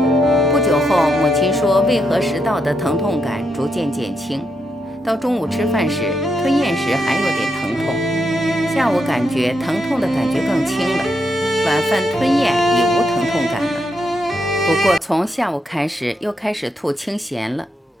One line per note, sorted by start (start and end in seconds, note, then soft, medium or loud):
0.00 0.27 F2 medium
0.00 0.27 C3 medium
0.00 0.27 A3 medium
0.00 0.23 C4 medium
0.00 0.66 C4 medium
0.00 0.26 A4 medium
0.00 0.44 A#4 medium
0.00 0.22 C5 medium
0.00 0.38 D5 loud
0.00 0.21 E5 medium
0.00 0.27 F5 loud
0.00 0.27 G5 loud
0.00 0.26 A5 loud
0.23 2.88 D2 medium
0.23 1.54 D4 loud
0.23 0.65 C5 medium
0.23 0.59 E5 loud
0.45 0.88 A#3 medium
0.45 1.53 A#4 medium
0.45 0.82 D5 loud
0.66 1.04 C4 medium
0.66 1.96 G#4 medium
0.66 1.94 C5 loud
0.89 1.53 A#3 medium
1.10 2.61 D3 medium
1.10 1.51 D5 medium
1.10 2.87 F#5 loud
1.32 2.87 C3 medium
1.52 2.83 A#3 medium
1.52 1.95 A#3 medium
1.52 1.73 A#4 medium
1.52 5.42 D5 loud
1.74 2.11 G#3 medium
1.74 2.17 F#4 medium
1.74 2.11 A#4 medium
1.95 2.39 A#3 medium
1.95 2.16 G#4 medium
1.95 2.87 C5 loud
2.17 2.88 E4 medium
2.17 2.39 F#4 soft
2.17 2.55 G#4 medium
2.39 3.72 A#3 soft
2.39 2.88 F#4 medium
2.39 6.29 A#4 medium
2.62 2.88 D3 soft
2.84 5.44 G1 medium
2.84 5.45 G2 medium
2.84 4.77 A#3 medium
2.84 3.06 D4 medium
2.84 6.75 G4 medium
3.07 3.50 D4 medium
3.29 3.66 E4 soft
3.51 4.15 D4 soft
3.73 4.81 A#3 medium
3.94 5.25 G3 soft
4.16 4.58 D4 medium
4.38 4.75 C4 soft
4.59 5.03 D4 soft
4.82 7.79 A#3 soft
5.04 7.00 D4 soft
5.26 8.11 G3 soft
5.45 7.78 G1 medium
5.45 7.79 G2 medium
5.45 5.88 A#3 medium
5.87 7.79 D3 medium
5.87 6.26 D4 medium
6.24 8.49 C4 medium
6.24 6.64 F4 medium
6.63 7.37 F4 medium
6.63 7.74 G4 loud
7.01 7.79 D4 medium
7.38 7.78 F4 soft
7.75 10.01 A1 medium
7.75 10.01 A2 medium
7.75 8.89 E4 loud
8.12 10.34 G3 medium
8.50 9.24 C4 medium
8.87 9.26 D4 medium
8.87 9.59 E4 medium
9.25 9.63 C4 medium
9.25 11.08 C4 medium
9.61 10.70 E4 medium
9.61 9.97 E4 medium
9.98 11.08 C2 medium
9.98 10.36 C4 loud
10.35 11.40 G3 medium
10.35 10.71 E4 medium
10.69 11.76 D4 soft
10.69 11.09 E4 medium
10.69 11.06 G4 loud
11.04 12.16 G2 medium
11.04 12.14 A4 loud
11.41 12.16 G3 medium
11.77 12.85 D4 soft
11.77 12.17 G4 medium
12.13 14.34 A#1 medium
12.13 14.34 A#2 medium
12.13 13.24 F4 loud
12.50 14.34 A3 medium
12.86 13.57 D4 medium
13.22 13.58 E4 loud
13.22 13.95 F4 medium
13.58 14.34 D4 medium
13.58 13.94 D4 loud
13.95 14.32 F4 loud
13.95 14.98 F4 medium
14.30 14.98 G1 medium
14.30 14.98 G2 medium
14.30 14.98 G4 loud
14.69 14.98 G3 medium